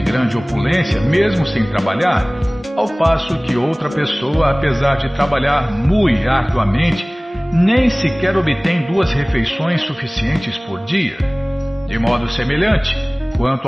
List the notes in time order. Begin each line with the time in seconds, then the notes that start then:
Already playing: F4
0.01 C#3 C#4 D#4 F4
0.06 B4, snare, closed hi-hat, shaker
0.31 shaker
0.48 C#2, shaker
0.73 shaker
0.85 G#3 D#4
0.90 G#1 C#4 F#4 A#4, kick, closed hi-hat, shaker
0.95 B4
1.14 shaker
1.35 shaker
1.59 B3
1.78 snare, closed hi-hat, shaker
2.01 shaker
2.17 A#1, kick, shaker
2.42 kick, shaker
2.64 C#4, closed hi-hat, shaker
2.86 D#4, shaker
3.05 B3, kick, shaker
3.29 B1, shaker
3.49 snare, closed hi-hat, shaker
3.73 shaker
3.87 G#3 D#4 F#4, shaker
3.92 A#4 C#5
4.34 F#1 C#4, kick
5.02 A#3
5.21 snare
5.85 F1, kick
6.07 C#4
6.31 D#4
6.49 G#1 F4, kick
6.92 snare
7.34 F#1
7.76 G#1 C#4, kick
8.44 A#3
8.65 snare
9.03 A#1, kick
9.28 kick
9.49 C#4
9.74 D#4
9.93 A#3
10.16 G#1
10.36 snare
11.20 F#1 C#4, kick
11.89 A#3
12.07 snare
12.71 F1, kick
12.94 C#4
13.20 D#4
13.35 G#1 F4, kick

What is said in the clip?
grande opulência mesmo sem trabalhar, ao passo que outra pessoa, apesar de trabalhar muito arduamente, nem sequer obtém duas refeições suficientes por dia. De modo semelhante, quanto